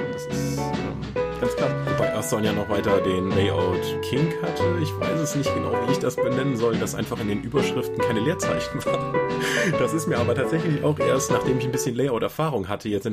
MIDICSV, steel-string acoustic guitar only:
0, 0, Header, 1, 2, 480
1, 0, Start_track
1, 0, Tempo, 428266
1, 1297, Time_signature, 4, 2, 24, 8
1, 13303, End_track
2, 0, Start_track
2, 0, Title_t, "Steel-string acoustic guitar"
2, 0, Program_c, 0, 25
2, 329, Note_on_c, 0, 49, 61
2, 333, Note_on_c, 0, 54, 60
2, 339, Note_on_c, 0, 57, 65
2, 346, Note_on_c, 0, 62, 63
2, 347, Note_on_c, 0, 66, 64
2, 582, Note_off_c, 0, 49, 0
2, 584, Note_off_c, 0, 54, 0
2, 587, Note_off_c, 0, 57, 0
2, 590, Note_off_c, 0, 62, 0
2, 591, Note_off_c, 0, 66, 0
2, 813, Note_on_c, 0, 49, 70
2, 818, Note_on_c, 0, 54, 77
2, 826, Note_on_c, 0, 57, 81
2, 828, Note_on_c, 0, 62, 81
2, 832, Note_on_c, 0, 66, 86
2, 947, Note_off_c, 0, 49, 0
2, 949, Note_off_c, 0, 54, 0
2, 953, Note_off_c, 0, 57, 0
2, 954, Note_off_c, 0, 62, 0
2, 956, Note_off_c, 0, 66, 0
2, 1292, Note_on_c, 0, 52, 57
2, 1301, Note_on_c, 0, 59, 61
2, 1305, Note_on_c, 0, 62, 65
2, 1311, Note_on_c, 0, 68, 64
2, 1544, Note_off_c, 0, 52, 0
2, 1548, Note_off_c, 0, 59, 0
2, 1551, Note_off_c, 0, 62, 0
2, 1553, Note_off_c, 0, 68, 0
2, 1775, Note_on_c, 0, 52, 74
2, 1777, Note_on_c, 0, 59, 77
2, 1784, Note_on_c, 0, 62, 79
2, 1790, Note_on_c, 0, 68, 79
2, 1908, Note_off_c, 0, 52, 0
2, 1909, Note_off_c, 0, 59, 0
2, 1913, Note_off_c, 0, 62, 0
2, 1916, Note_off_c, 0, 68, 0
2, 2265, Note_on_c, 0, 52, 62
2, 2276, Note_on_c, 0, 59, 61
2, 2278, Note_on_c, 0, 62, 66
2, 2287, Note_on_c, 0, 68, 66
2, 2511, Note_off_c, 0, 52, 0
2, 2517, Note_off_c, 0, 59, 0
2, 2518, Note_off_c, 0, 62, 0
2, 2522, Note_off_c, 0, 68, 0
2, 2727, Note_on_c, 0, 52, 76
2, 2736, Note_on_c, 0, 59, 72
2, 2745, Note_on_c, 0, 62, 78
2, 2750, Note_on_c, 0, 68, 82
2, 2865, Note_off_c, 0, 52, 0
2, 2869, Note_off_c, 0, 59, 0
2, 2874, Note_off_c, 0, 62, 0
2, 2876, Note_off_c, 0, 68, 0
2, 3221, Note_on_c, 0, 49, 59
2, 3228, Note_on_c, 0, 57, 60
2, 3231, Note_on_c, 0, 52, 56
2, 3234, Note_on_c, 0, 61, 60
2, 3241, Note_on_c, 0, 69, 59
2, 3470, Note_off_c, 0, 49, 0
2, 3473, Note_off_c, 0, 57, 0
2, 3475, Note_off_c, 0, 52, 0
2, 3476, Note_off_c, 0, 61, 0
2, 3480, Note_off_c, 0, 69, 0
2, 3699, Note_on_c, 0, 49, 75
2, 3702, Note_on_c, 0, 52, 70
2, 3707, Note_on_c, 0, 61, 75
2, 3708, Note_on_c, 0, 57, 82
2, 3710, Note_on_c, 0, 69, 81
2, 3831, Note_off_c, 0, 49, 0
2, 3833, Note_off_c, 0, 52, 0
2, 3835, Note_off_c, 0, 61, 0
2, 3836, Note_off_c, 0, 57, 0
2, 3837, Note_off_c, 0, 69, 0
2, 4174, Note_on_c, 0, 49, 56
2, 4179, Note_on_c, 0, 57, 58
2, 4182, Note_on_c, 0, 52, 60
2, 4184, Note_on_c, 0, 61, 64
2, 4188, Note_on_c, 0, 69, 67
2, 4427, Note_off_c, 0, 49, 0
2, 4429, Note_off_c, 0, 57, 0
2, 4431, Note_off_c, 0, 52, 0
2, 4431, Note_off_c, 0, 61, 0
2, 4434, Note_off_c, 0, 69, 0
2, 4668, Note_on_c, 0, 49, 68
2, 4676, Note_on_c, 0, 52, 76
2, 4676, Note_on_c, 0, 61, 76
2, 4682, Note_on_c, 0, 57, 76
2, 4689, Note_on_c, 0, 69, 80
2, 4796, Note_off_c, 0, 49, 0
2, 4800, Note_off_c, 0, 52, 0
2, 4800, Note_off_c, 0, 61, 0
2, 4803, Note_off_c, 0, 57, 0
2, 4807, Note_off_c, 0, 69, 0
2, 5162, Note_on_c, 0, 50, 60
2, 5165, Note_on_c, 0, 54, 57
2, 5167, Note_on_c, 0, 59, 56
2, 5175, Note_on_c, 0, 62, 63
2, 5179, Note_on_c, 0, 67, 62
2, 5401, Note_off_c, 0, 50, 0
2, 5402, Note_off_c, 0, 54, 0
2, 5403, Note_off_c, 0, 59, 0
2, 5407, Note_off_c, 0, 62, 0
2, 5409, Note_off_c, 0, 67, 0
2, 5639, Note_on_c, 0, 50, 74
2, 5643, Note_on_c, 0, 54, 75
2, 5648, Note_on_c, 0, 59, 81
2, 5655, Note_on_c, 0, 67, 77
2, 5657, Note_on_c, 0, 62, 75
2, 5762, Note_off_c, 0, 50, 0
2, 5764, Note_off_c, 0, 54, 0
2, 5766, Note_off_c, 0, 59, 0
2, 5770, Note_off_c, 0, 67, 0
2, 5771, Note_off_c, 0, 62, 0
2, 6114, Note_on_c, 0, 59, 57
2, 6115, Note_on_c, 0, 50, 54
2, 6117, Note_on_c, 0, 54, 60
2, 6118, Note_on_c, 0, 62, 67
2, 6125, Note_on_c, 0, 67, 69
2, 6357, Note_off_c, 0, 50, 0
2, 6357, Note_off_c, 0, 59, 0
2, 6358, Note_off_c, 0, 54, 0
2, 6359, Note_off_c, 0, 62, 0
2, 6362, Note_off_c, 0, 67, 0
2, 6582, Note_on_c, 0, 50, 79
2, 6585, Note_on_c, 0, 54, 78
2, 6594, Note_on_c, 0, 59, 73
2, 6595, Note_on_c, 0, 62, 78
2, 6599, Note_on_c, 0, 67, 79
2, 6713, Note_off_c, 0, 50, 0
2, 6714, Note_off_c, 0, 54, 0
2, 6719, Note_off_c, 0, 59, 0
2, 6720, Note_off_c, 0, 62, 0
2, 6721, Note_off_c, 0, 67, 0
2, 7066, Note_on_c, 0, 50, 55
2, 7074, Note_on_c, 0, 54, 62
2, 7075, Note_on_c, 0, 57, 61
2, 7080, Note_on_c, 0, 61, 59
2, 7084, Note_on_c, 0, 66, 69
2, 7312, Note_off_c, 0, 50, 0
2, 7316, Note_off_c, 0, 54, 0
2, 7316, Note_off_c, 0, 57, 0
2, 7319, Note_off_c, 0, 61, 0
2, 7321, Note_off_c, 0, 66, 0
2, 7541, Note_on_c, 0, 50, 75
2, 7544, Note_on_c, 0, 54, 74
2, 7551, Note_on_c, 0, 57, 86
2, 7552, Note_on_c, 0, 66, 85
2, 7553, Note_on_c, 0, 61, 80
2, 7672, Note_off_c, 0, 50, 0
2, 7673, Note_off_c, 0, 54, 0
2, 7677, Note_off_c, 0, 57, 0
2, 7677, Note_off_c, 0, 66, 0
2, 7678, Note_off_c, 0, 61, 0
2, 8014, Note_on_c, 0, 50, 64
2, 8019, Note_on_c, 0, 54, 56
2, 8026, Note_on_c, 0, 57, 62
2, 8027, Note_on_c, 0, 66, 66
2, 8028, Note_on_c, 0, 61, 62
2, 8265, Note_off_c, 0, 50, 0
2, 8268, Note_off_c, 0, 54, 0
2, 8271, Note_off_c, 0, 57, 0
2, 8272, Note_off_c, 0, 61, 0
2, 8272, Note_off_c, 0, 66, 0
2, 8494, Note_on_c, 0, 50, 72
2, 8498, Note_on_c, 0, 54, 72
2, 8499, Note_on_c, 0, 57, 83
2, 8500, Note_on_c, 0, 61, 81
2, 8508, Note_on_c, 0, 66, 85
2, 8627, Note_off_c, 0, 50, 0
2, 8630, Note_off_c, 0, 54, 0
2, 8630, Note_off_c, 0, 57, 0
2, 8631, Note_off_c, 0, 61, 0
2, 8635, Note_off_c, 0, 66, 0
2, 8968, Note_on_c, 0, 52, 58
2, 8976, Note_on_c, 0, 59, 68
2, 8978, Note_on_c, 0, 62, 62
2, 8983, Note_on_c, 0, 67, 66
2, 9222, Note_off_c, 0, 52, 0
2, 9225, Note_off_c, 0, 59, 0
2, 9226, Note_off_c, 0, 62, 0
2, 9229, Note_off_c, 0, 67, 0
2, 9443, Note_on_c, 0, 52, 72
2, 9447, Note_on_c, 0, 59, 71
2, 9449, Note_on_c, 0, 62, 76
2, 9455, Note_on_c, 0, 67, 84
2, 9581, Note_off_c, 0, 52, 0
2, 9583, Note_off_c, 0, 59, 0
2, 9584, Note_off_c, 0, 62, 0
2, 9587, Note_off_c, 0, 67, 0
2, 9932, Note_on_c, 0, 52, 55
2, 9941, Note_on_c, 0, 59, 54
2, 9946, Note_on_c, 0, 62, 63
2, 9955, Note_on_c, 0, 67, 67
2, 10183, Note_off_c, 0, 52, 0
2, 10187, Note_off_c, 0, 59, 0
2, 10189, Note_off_c, 0, 62, 0
2, 10194, Note_off_c, 0, 67, 0
2, 10403, Note_on_c, 0, 52, 77
2, 10413, Note_on_c, 0, 59, 83
2, 10417, Note_on_c, 0, 62, 78
2, 10425, Note_on_c, 0, 67, 87
2, 10541, Note_off_c, 0, 52, 0
2, 10545, Note_off_c, 0, 59, 0
2, 10548, Note_off_c, 0, 62, 0
2, 10551, Note_off_c, 0, 67, 0
2, 10897, Note_on_c, 0, 47, 59
2, 10897, Note_on_c, 0, 52, 55
2, 10906, Note_on_c, 0, 57, 66
2, 10907, Note_on_c, 0, 61, 57
2, 10911, Note_on_c, 0, 69, 62
2, 11145, Note_off_c, 0, 47, 0
2, 11145, Note_off_c, 0, 52, 0
2, 11149, Note_off_c, 0, 57, 0
2, 11150, Note_off_c, 0, 61, 0
2, 11152, Note_off_c, 0, 69, 0
2, 11373, Note_on_c, 0, 47, 74
2, 11373, Note_on_c, 0, 52, 70
2, 11381, Note_on_c, 0, 61, 84
2, 11382, Note_on_c, 0, 57, 80
2, 11384, Note_on_c, 0, 69, 81
2, 11505, Note_off_c, 0, 47, 0
2, 11505, Note_off_c, 0, 52, 0
2, 11509, Note_off_c, 0, 61, 0
2, 11510, Note_off_c, 0, 57, 0
2, 11510, Note_off_c, 0, 69, 0
2, 11860, Note_on_c, 0, 47, 58
2, 11867, Note_on_c, 0, 57, 59
2, 11869, Note_on_c, 0, 52, 55
2, 11873, Note_on_c, 0, 61, 65
2, 11874, Note_on_c, 0, 69, 62
2, 12106, Note_off_c, 0, 47, 0
2, 12110, Note_off_c, 0, 57, 0
2, 12111, Note_off_c, 0, 52, 0
2, 12113, Note_off_c, 0, 61, 0
2, 12113, Note_off_c, 0, 69, 0
2, 12331, Note_on_c, 0, 47, 74
2, 12344, Note_on_c, 0, 52, 79
2, 12349, Note_on_c, 0, 57, 75
2, 12349, Note_on_c, 0, 61, 75
2, 12352, Note_on_c, 0, 69, 79
2, 12465, Note_off_c, 0, 47, 0
2, 12471, Note_off_c, 0, 52, 0
2, 12474, Note_off_c, 0, 57, 0
2, 12474, Note_off_c, 0, 61, 0
2, 12475, Note_off_c, 0, 69, 0
2, 12810, Note_on_c, 0, 50, 54
2, 12819, Note_on_c, 0, 54, 54
2, 12820, Note_on_c, 0, 57, 58
2, 12829, Note_on_c, 0, 61, 60
2, 12830, Note_on_c, 0, 66, 64
2, 13062, Note_off_c, 0, 50, 0
2, 13067, Note_off_c, 0, 54, 0
2, 13067, Note_off_c, 0, 57, 0
2, 13072, Note_off_c, 0, 61, 0
2, 13072, Note_off_c, 0, 66, 0
2, 13303, End_track
0, 0, End_of_file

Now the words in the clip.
Und das ist mhm. ähm, ganz klar. Wobei Earthbound ja noch weiter den Layout King hatte. Ich weiß es nicht genau, wie ich das benennen soll, dass einfach in den Überschriften keine Leerzeichen waren. Das ist mir aber tatsächlich auch erst, nachdem ich ein bisschen Layout-Erfahrung hatte, jetzt in